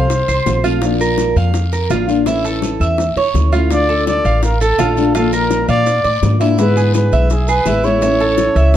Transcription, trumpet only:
0.00 0.64 C5 medium
3.72 4.05 D5 loud
4.08 4.41 D5 medium
4.44 4.60 A#4 medium
4.62 5.11 A4 loud
5.15 5.32 A4 medium
5.34 5.67 A#4 medium
5.69 6.37 D5 loud
6.59 6.92 B4 loud
6.95 7.28 B4 medium
7.32 7.50 G#4 medium
7.48 7.86 B4 loud
7.85 8.76 C#5 medium

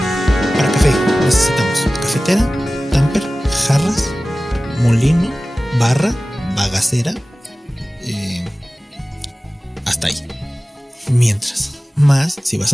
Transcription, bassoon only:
0.28 0.49 F#2 loud
0.54 0.76 F#2 loud
0.81 1.02 F#2 medium
1.07 1.29 F#2 loud
1.34 1.77 C#3 loud
1.87 2.08 C#3 medium
2.13 2.35 D#3 medium
2.40 2.61 C#3 medium
2.66 2.88 C#3 medium
2.93 3.14 C#3 medium
3.19 3.41 C#3 medium
3.46 3.89 C#3 loud
3.99 4.20 C#3 medium
4.25 4.47 D#3 medium
4.51 4.73 C#3 medium
4.78 5.00 C#3 medium
5.05 5.26 C#3 medium
5.31 5.53 C#3 medium

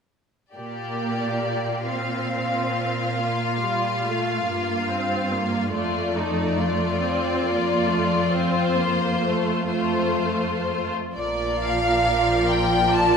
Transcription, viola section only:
0.54 1.85 A#3 soft
1.88 3.19 C4 soft
3.18 3.62 A#3 soft
3.61 4.04 G3 soft
4.04 4.47 A3 soft
4.46 4.88 A#3 soft
4.89 5.31 C4 soft
5.32 5.74 A#3 soft
5.74 6.99 A3 soft
7.02 7.45 C4 soft
7.44 7.88 A#3 soft
7.88 8.33 A3 soft
8.32 8.76 C4 soft
8.77 9.23 A#3 soft
9.22 9.68 A3 soft
9.70 10.93 A3 soft
11.16 13.16 F3 soft
11.16 13.16 F4 soft

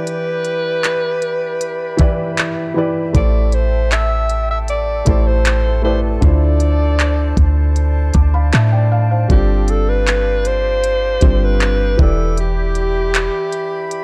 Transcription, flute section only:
0.00 3.10 G4 medium
0.00 2.87 D5 medium
0.00 5.94 E5 medium
0.00 3.11 B5 medium
3.14 9.03 A4 medium
3.14 6.19 G5 medium
3.14 11.72 A5 medium
6.22 9.27 C5 medium
6.22 11.68 D5 medium
9.29 14.03 G4 medium
9.29 11.96 F5 medium
11.99 14.03 D5 medium
11.99 14.03 E5 medium
11.99 14.03 B5 medium

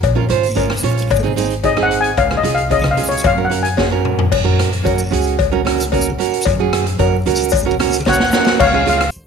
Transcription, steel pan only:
0.00 0.26 C#5 medium
1.65 1.83 D#5 medium
1.83 2.01 F#5 loud
2.01 2.19 G#5 loud
2.18 2.36 F5 loud
2.37 2.45 D#5 medium
2.55 2.72 F5 medium
2.72 2.90 D#5 medium
2.91 3.08 F5 medium
3.09 3.26 C#5 medium
3.26 3.44 F5 loud
3.45 3.52 F#5 medium
3.63 3.74 G#5 medium
8.08 8.14 C#5 medium
8.08 8.15 F#5 medium
8.16 8.22 F#5 medium
8.23 8.29 F#5 medium
8.30 8.36 F#5 medium
8.37 8.44 F#5 medium
8.45 8.52 F#5 medium
8.60 8.67 C#5 medium
8.60 8.66 F5 loud
8.67 8.74 F5 medium
8.75 8.81 F5 medium
8.82 8.88 F5 medium
8.89 8.96 F5 medium
8.98 9.05 F5 medium

